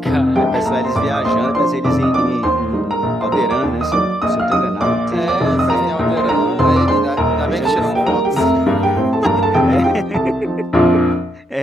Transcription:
Already playing: F4 F5
0.06 F1 F2
0.36 G1 G2 G4 G5
0.54 A4 A5
0.66 A#1 A#2 A#4 A#5
0.85 C5 C6
0.96 A1 A2 D5 D6
1.14 D#5 D#6
1.25 A#1 A#2 C5 C6
1.44 D5 D6
1.55 F3 A#3 D4 C5 C6
1.84 F1 F2 D5 D6
2.03 D#5 D#6
2.14 F3 A#3 D4 D5 D6
2.43 D#2 D#3 C5 C6
2.73 G3 A#3 D#4
2.91 A#4 A#5
3.03 A#1 A#2
3.21 C5 C6
3.32 G3 A#3 D#4 A#4 A#5
3.50 D5 D6
3.63 D#2 D#3
3.81 D#5 D#6
3.92 F#3 A#3 D#4 D5 D6
4.22 A#1 A#2 D#5 D#6
4.40 F5 F6
4.52 F#3 A#3 D#4 D#5 D#6
4.81 A#1 A#2 D5 D6
5.11 F3 A#3 F4
5.28 D5 D6
5.41 F1 F2
5.59 D#5 D#6
5.70 F3 A#3 F4 A#4 A#5
5.99 A#1 A#2
6.17 C5 C6
6.29 G#3 A#3 D4 A#4 A#5
6.59 F1 F2 C5 C6
6.76 D5 D6
6.88 G#3 A#3 D4 C5 C6
7.17 D#1 D#2 A#4 A#5
7.48 G3 A#3 D#4
7.65 A4 A5
7.78 A#1 A#2
7.95 G4 G5
8.07 G3 A#3 D#4 A#4 A#5
8.25 G4 G5
8.36 F2 A3 A#4 A#5
8.66 G2 A#3
8.83 G4 G5
8.96 A2 C4
9.13 A4 A5
9.25 G2 A#3 A#4 A#5
9.43 A4 A5
9.54 F1 F2 G4 G5
9.73 F4 F5
9.84 F3 C4 D#4 G4 G5
10.14 C2 C3 A4 A5
10.44 F3 C4 D#4
10.73 A#1 F2 F3 A#3 D4 F4 D6

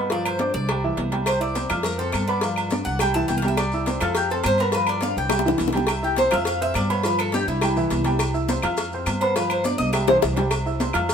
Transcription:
Already playing: G2
0.10 F3 F4 D5 F5, cowbell, high conga, low agogo
0.25 C5, high conga, low agogo, claves
0.39 D4 D5 D6, cowbell, high conga
0.54 C2 D5, high conga
0.69 G3 G4 G5, cowbell, high conga, low agogo, claves
0.84 E3 E4 E5, high conga
0.97 C2, cowbell, high conga, low timbale, low agogo
1.12 G3 G4 G5, cowbell, high conga, low agogo
1.26 C5, cowbell, low agogo, claves, maracas
1.40 E4 D5 E5 E6, high conga, maracas
1.55 C4 C5 C6, cowbell, high conga, low agogo, maracas
1.70 F2 F4 F5 F6, cowbell, high conga, low conga, low agogo, claves, maracas
1.83 A#4, cowbell, high conga, low conga, low agogo, maracas
1.98 C4 A4 C5 C6, high conga, maracas
2.12 G2, cowbell, high conga, low agogo, claves, maracas
2.27 B3 B4 D5 B5, high conga, low agogo, maracas
2.41 F3 F4 F5, cowbell, high conga, low agogo, maracas
2.56 high conga, low agogo, claves, maracas
2.70 D4 D5 D6, cowbell, high conga, maracas
2.85 C2 F#5, high conga, maracas
2.99 G3 G4 G5, cowbell, high conga, low agogo, claves, maracas
3.14 E3 E4 E5 A5, high conga, maracas
3.28 C2 G5, cowbell, high conga, low agogo, maracas
3.38 F5
3.42 G3 G4 G5, cowbell, high conga, low agogo, maracas
3.48 E5
3.57 D5, cowbell, low agogo, claves, maracas
3.72 E4 E5 E6, high conga, maracas
3.86 C4 C5 C6, cowbell, high conga, low agogo, maracas
4.01 F2 F4 A4 F5 F6, cowbell, high conga, low conga, low agogo, claves, maracas
4.15 G4, cowbell, high conga, low agogo, maracas
4.30 C4 A4 C5 C6, high conga, maracas
4.44 G2 C5, cowbell, high conga, low timbale, low agogo, claves, maracas
4.58 B3 A#4 B4 B5, high conga, low agogo, maracas
4.72 F3 F4 B4 F5, cowbell, high conga, low agogo, maracas
4.87 D5, high conga, low agogo, claves, maracas
5.01 D4 D5 F5 D6, cowbell, high conga, maracas
5.17 C2 G5, high conga, maracas
5.29 G3 G4 G5, cowbell, high bongo, high conga, low agogo, claves, maracas
5.39 high bongo
5.45 E3 E4 E5, low bongo, high conga, maracas
5.58 C2, cowbell, low bongo, high conga, low agogo, maracas
5.68 low bongo
5.73 G3 G4 G5, cowbell, high conga, low agogo, maracas
5.77 low bongo
5.87 E5, cowbell, high conga, low agogo, claves, maracas
6.03 E4 G4 E5 E6, high conga, maracas
6.16 C4 C5 C6, cowbell, high conga, low agogo, maracas
6.31 F2 F4 E5 F5 F6, cowbell, high conga, low conga, low agogo, claves, maracas
6.45 F5, cowbell, high conga, low agogo, maracas
6.61 C4 C5 E5 C6, high conga, maracas
6.74 G2 D5, cowbell, high conga, low agogo, claves, maracas
6.90 B3 B4 C#5 B5, high conga, low agogo, maracas
7.03 F3 F4 B4 F5, cowbell, high conga, low agogo, maracas
7.19 A4, high conga, low agogo, claves, maracas
7.32 D4 G4 D5 D6, cowbell, high conga, maracas
7.47 C2 E4, high conga, maracas
7.61 G3 G4 G5, cowbell, high conga, low agogo, claves, maracas
7.76 E3 E4 E5, high conga, maracas
7.90 C2, cowbell, high conga, low agogo, maracas
8.04 G3 G4 G5, cowbell, high conga, low agogo, maracas
8.19 cowbell, high conga, low agogo, claves, maracas
8.34 E4 E5 E6, high conga, maracas
8.48 C4 C5 C6, cowbell, high conga, low agogo, maracas
8.62 F2 F4 F5 F6, cowbell, high conga, low conga, low agogo, claves, maracas
8.77 cowbell, high conga, low agogo, maracas
8.92 C4 C5 C6, high conga, maracas
9.06 G2, cowbell, high conga, low timbale, low agogo, claves, maracas
9.21 B3 B4 C5 B5, high conga, low agogo, maracas
9.36 F3 F4 B4 F5, cowbell, high conga, low agogo, maracas
9.50 C5, high conga, low agogo, claves, maracas
9.64 D4 D5 D6, cowbell, high conga, maracas
9.78 C2 D#5, high conga, maracas
9.93 G3 G4 E5 G5, cowbell, low agogo, claves, maracas
10.07 E3 E4 C5 E5, high bongo, high timbale, maracas
10.22 C2, cowbell, high bongo, low conga, low agogo, maracas
10.37 G3 G4 G5, cowbell, low bongo, low conga, low timbale, low agogo, maracas
10.51 cowbell, high conga, low agogo, claves, maracas
10.66 E4 E5 E6, high conga, maracas
10.80 C4 C5 C6, cowbell, high conga, low agogo, maracas
10.93 F2 F4 F5 F6, cowbell, high conga, low conga, low agogo, claves, maracas
11.09 cowbell, high conga, low agogo, maracas

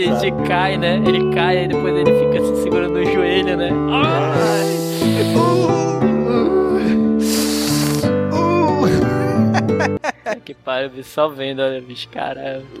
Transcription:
0.05 D2
0.38 D3
0.73 A3
1.06 F#4
1.38 D4
1.72 D3 A4
2.05 D2 B4
2.37 D3
2.72 A4
3.05 G4
3.37 D4
3.70 D3
4.02 C3 G4
4.35 E3
5.02 A2 E4
5.35 B2
5.68 C3 G4
6.01 D2 F#4
6.36 D3
6.69 A3
7.04 D4
7.37 D4
7.70 D3
8.02 G2 D3 B3 D4
8.35 D3 D4
8.68 F#4
9.01 B2 G4
9.35 A2
9.68 G2 A4

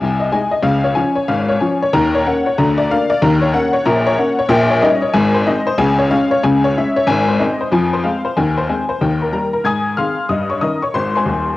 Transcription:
0.00 C2 C3 G#5
0.20 D#5
0.32 G#3 D#4 G#5
0.51 D#5
0.62 C#2 C#3 F5
0.84 C#5
0.95 F3 C#4 G#5
1.15 C#5
1.28 G#1 G#2 F5
1.49 C#5
1.60 F3 C#4 G#5
1.83 C#5
1.93 D#2 D#3 A#5
2.15 C#5
2.27 A#3 C#4 F#5
2.46 C#5
2.58 D2 D3 A#5
2.78 D5
2.91 A#3 D4 F5
3.10 D5
3.22 D#2 D#3 A#5
3.42 C#5
3.53 A#3 C#4 F#5
3.73 C#5
3.85 A#1 A#2 A#5
4.06 C#5
4.18 A#3 C#4 F#5
4.39 C#5
4.49 A#1 A#2 G5
4.70 C#5
4.82 G3 C#4 D#4 D#5
5.02 C#5
5.14 G#1 G#2 G#5
5.34 C5
5.46 G#3 C4 D#4 D#5
5.67 C5
5.78 C#2 C#3 G#5
5.99 C#5
6.10 G#3 C#4 F5
6.31 C#5
6.43 C#2 C#3 G#5
6.64 C#5
6.77 G#3 C#4 E5
6.96 C#5
7.07 G#1 G#2 G#5
7.28 C5
7.39 G#3 C4 D#4 D#5
7.61 C5
7.72 F2 F3 G#5
7.93 C5
8.04 G#3 C4 F5
8.25 C5
8.37 D#2 D#3 G#5
8.58 C5
8.69 G#3 C4 G#5
8.89 C5
9.01 D#2 D#3 G5
9.22 A#4
9.32 G3 A#3 A#5
9.53 A#4
9.64 G#2 G#5 D#6 G#6
9.97 D#3 C4 G#4 F5 C6 F6
10.29 G2 D#5 D#6
10.50 C#5 C#6
10.61 D#3 C#4 A#4 D#5 D#6
10.82 C#5 C#6
10.94 G#1 G#2 C5 C6
11.15 C5 G#5 C6
11.25 D#1 D#2

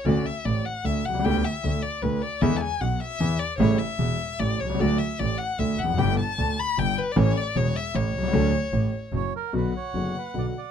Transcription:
0.05 D2 D3 A3 C#4 F#4 D5
0.26 E5
0.45 A1 A2 D5
0.66 F#5
0.84 D2 D3 E5
1.05 C2 F#5
1.10 B1
1.14 C2
1.20 C#2
1.25 D2 D3 G3 B3 G4 G5
1.45 E5
1.64 D2 D3
1.82 D5
2.02 D2 D3 B4
2.22 D5
2.41 E2 D3 E3 G#3 B3 E4 E5
2.56 A5
2.60 G#5
2.80 B1 B2 F#5
3.00 E5
3.20 E2 E3
3.39 D5
3.59 A1 A2 C#3 G3 A3 E4 C#5
3.78 E5
3.99 E1 E2
4.39 A1 A2 D5
4.59 C2 C#5
4.65 B1
4.70 C2
4.74 C#2
4.79 D2 D3 F#3 A3 F#4 D5
4.98 E5
5.19 A1 A2 D5
5.38 F#5
5.59 D2 D3 E5
5.79 F1 F#5
5.84 E2
5.89 F2
5.94 F#2 D3 B3
5.98 G1 G2 A3 G4 G5
6.20 A5
6.38 D2 D3
6.60 B5
6.78 G1 G2 G5
6.98 B4
7.12 D5
7.16 A1 A2 E3 A3 C#4 A4 C#5
7.37 D5
7.56 E1 E2 C#5
7.76 E5
7.95 A1 A2 C#5
8.14 C2
8.18 B1
8.23 C2
8.28 C#2
8.33 D2 D3 F#3 A3 D4 A4
8.72 A1 A2
9.12 F#1 F#2 F#3 C#5
9.36 A#4
9.53 B1 B2 D3 F#3 B3 F#4 B4 F#5
9.76 C#5
9.94 F#1 F#2 D3 F#3 B3 F#4
10.18 B4
10.34 B1 B2 D3 F#3 B3 F#4 D5
10.58 D5

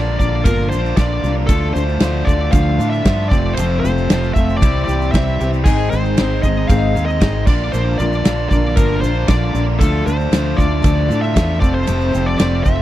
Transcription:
Already playing: A#1 A#2 D3 F3 A#3 D4 F4 D5
0.19 A#1 A#3 D4 F4 D5, kick, shaker
0.44 G1 A#2 F3 A#3 D4 F4 A#4, kick, ride bell, shaker
0.70 A#1 D4 F4 C5, shaker
0.74 A#3
0.86 shaker
0.96 A#1 A#2 D3 F3 A#3 D4 F4 D5, kick, snare, ride bell, shaker
1.23 C2 A#3 D4 F4, snare, shaker
1.47 D2 D3 F3 A3 D4 F4 A4, kick, ride bell, shaker
1.74 D2 A3 D4 F4 C5, shaker
1.89 shaker
2.00 D2 D3 F3 A3 D4 F4, snare, ride bell, shaker
2.25 D2 A3 D4 F4 D5, kick, shaker
2.52 D2 D3 F3 A3 D4 F4 F5, kick, ride bell, shaker
2.78 A2 A3 D4 F4, shaker
2.90 E5, shaker
3.05 G2 D3 F3 A3 D4 F4, kick, snare, ride bell, shaker
3.29 F1 A3 C4 F4 D5, kick, snare, shaker
3.33 F2 C3 F3
3.54 F1 F2 C5, ride bell
3.59 C3 F3 A3 C4 F4, shaker
3.80 C5
3.84 F1 F3 A3 C4 F4, snare, shaker
3.98 shaker
4.10 F1 F3 A3 C4 F4, snare, ride bell, shaker
4.24 shaker
4.34 F1 C4 F4 E5, kick, shaker
4.38 F3 A3
4.49 shaker
4.57 D5
4.61 C2 C3 E3 G3 C4 E4 G4, kick, ride bell, shaker
4.85 C2 G4 D5, shaker
4.89 G3 C4 E4
5.02 shaker
5.12 C2 C3 E3 G3 C4 E4 G4 E5, kick, snare, ride bell, shaker
5.27 shaker
5.40 C2 G3 C4 E4 G4, shaker
5.53 shaker
5.64 G#1 G#2 D#3 G#3 C4 D#4 G#4, kick, crash, shaker
5.90 G#1 G#3 C4 D#4 G#4 C5, snare, shaker
6.05 shaker
6.17 G#1 G#3 C4 D#4 G#4, snare, ride bell, shaker
6.42 G#1 G#3 C4 D#4 G#4 D#5, kick, shaker
6.68 G#1 G#2 D#3 G#3 C4 D#4 G#4 F5, kick, ride bell, shaker
6.95 D#2 G#3 C4 D#4 G#4, shaker
7.06 D#5, shaker
7.21 G#1 G#2 D#3 G#3 C4 D#4 G#4, kick, snare, ride bell, shaker
7.47 A#1 A#2 D3 A#3 D4 F4 D5, kick, crash, shaker
7.72 A#1 A#2 D3 F3 A#3 D4 F4 C5, shaker
7.98 A#1 D4 F4 D5, shaker
8.02 A#3
8.13 shaker
8.24 A#1 D3 F3 A#3 D4 F4, snare, ride bell, shaker
8.49 A#1 F4 D5, kick, shaker
8.54 A#3 D4
8.76 G1 A#2 F3 A#3 D4 F4 A#4, kick, ride bell, shaker
8.96 A#4
9.01 A#1 F4 C5, shaker
9.06 A#3 D4
9.28 A#1 A#2 D3 F3 A#3 D4 F4 D5, kick, snare, ride bell, shaker
9.54 A#1 A#3 D4 F4, shaker
9.79 D2 D3 F3 A3 D4 F4 A4, kick, ride bell, shaker
10.06 D2 A3 D4 F4 C5, shaker
10.20 shaker
10.31 D2 D3 F3 A3 D4 F4, snare, ride bell, shaker
10.57 D2 A3 D4 F4 D5, kick, shaker
10.82 D2 D3 F3 A3 D4 F4, kick, ride bell, shaker
11.09 A2 A3 D4 F4, shaker
11.21 E5, shaker
11.34 E2 D3 F3 A3 D4 F4, kick, snare, ride bell, shaker
11.60 F1 F2 C3 F3 A3 C4 F4 A4 D5, kick, shaker
11.74 C5
11.87 F1 F2 C3 F3 A3 C4 F4 A4, ride bell, shaker
12.01 shaker
12.12 F1 F3 A3 C4 A4, snare, shaker
12.26 D5
12.37 F1 F3 A3 C4 A4 D5, snare, ride bell, shaker
12.42 F4
12.63 F1 F3 A3 C4 A4 E5, kick, shaker

